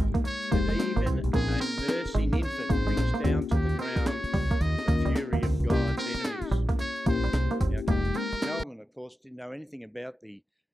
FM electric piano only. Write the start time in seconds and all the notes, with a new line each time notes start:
Already playing: G#3 A#3 D#4 G4
0.52 G#3 A#3 D#4 G4
1.34 C4 C#4 D#4 G#4
2.70 C4 C#4 D#4 G#4
3.24 A#3 C#4 F4 G4
4.88 A#3 C#4 F4 A#4
5.70 A#3 C#4 E4 G4
7.06 A#3 C#4 E4 G4
7.88 G#3 A#3 D#4 G4